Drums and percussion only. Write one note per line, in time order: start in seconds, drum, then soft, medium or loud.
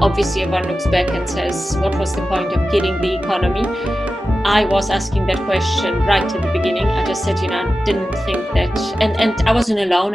0.02 davul low medium
0.14 davul high soft
0.23 davul high medium
0.44 davul high medium
0.64 davul high medium
0.85 davul low loud
0.98 davul high soft
1.08 davul high medium
1.21 davul high soft
1.28 davul high medium
1.49 davul high medium
1.63 davul high soft
1.72 davul low medium
1.84 davul high soft
1.92 davul high medium
2.14 davul high medium
2.36 davul high medium
2.56 davul low medium
2.69 davul high soft
2.80 davul high medium
3.03 davul high medium
3.23 davul high medium
3.42 davul low loud
3.55 davul high soft
3.64 davul high medium
3.86 davul high medium
4.07 davul high medium
4.29 davul low loud
4.61 davul high soft
4.71 davul high medium
4.91 davul high medium
5.04 davul high soft
5.13 davul low medium
5.34 davul high medium
5.56 davul high medium
5.68 davul high soft
5.78 davul high medium
5.99 davul low medium
6.21 davul high medium
6.43 davul high medium
6.56 davul high soft
6.64 davul high medium
6.84 davul low medium
7.06 davul high medium
7.27 davul high medium
7.38 davul high soft
7.49 davul high medium
7.69 davul low medium
7.90 davul high medium
8.13 davul high medium
8.25 davul high soft
8.34 davul high medium
8.55 davul low loud
8.76 davul high medium
8.98 davul high medium
9.11 davul high soft
9.19 davul high medium
9.40 davul low loud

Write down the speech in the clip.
obviously everyone looks back and says, what was the point of killing the economy? I was asking that question right at the beginning. I just said, you know, I didn't think that, and, and I wasn't alone.